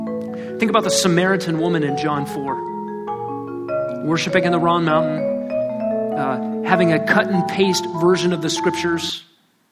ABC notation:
X:1
M:3/4
L:1/16
Q:1/4=99
K:C#phr
V:1 name="Marimba"
B4 A c3 B2 A2 | f2 g2 ^a4 _a4 | ^d4 c ^e3 d2 c2 | [K:Bmix] d2 e2 f4 e4 |
=g2 a2 b4 a4 |]
V:2 name="Marimba"
(3A,,2 F,2 F2 (3C2 F,2 F2 (3F,2 E,2 F,2 | (3F,,2 G,2 G2 (3^E2 G,2 G2 (3_B,,2 _D2 [D=F]2 | (3C,2 B,2 B2 (3^E2 B,2 B2 (3B,2 G,2 B,2 | [K:Bmix] (3B,,2 A,2 A2 (3D2 A,2 A2 (3A,,2 =G,2 [G,F]2 |
(3=G,,2 =F,2 =F2 (3e2 F2 E2 (3=F,,2 F,2 [F,_E]2 |]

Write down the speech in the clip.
Think about the Samaritan woman in John 4, worshiping in the wrong mountain, uh, having a cut and paste version of the scriptures,